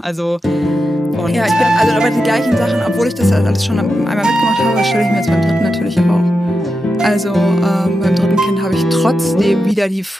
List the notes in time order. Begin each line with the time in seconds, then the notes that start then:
0.44 D3 F3 C4 E4
0.62 F3 C4 E4
1.13 A2 F3 C4 E4
1.46 F3 C4 E4 A5
1.82 D3 F3 C4 E4
2.00 F5
2.16 F3 C4 E4 E5
2.51 A2 F3 C4 E4 D5
2.86 F3 C4 E4
3.20 G2 F3 A#3 D4
3.71 F3 A#3 D4
3.89 D3
4.23 F3 A#3 D4 A#5
4.58 C3 A#3 E4 G4
4.76 G5
4.91 F5
5.09 A#3 E4 G4
5.27 G2 E3 E5
5.61 A#3 E4 G4
5.97 F3 A3 E4 G4
6.47 A3 E4 G4
6.65 C3
6.83 A3 E4 G4
6.99 F5
7.35 F3 A3 E4 G4
7.85 A3 E4 G4
8.03 C3 F3
8.21 A3 E4 G4
8.37 C6
8.73 E3 A#3 D4 G4
9.23 A#3 D4 G4
9.42 E3 A#3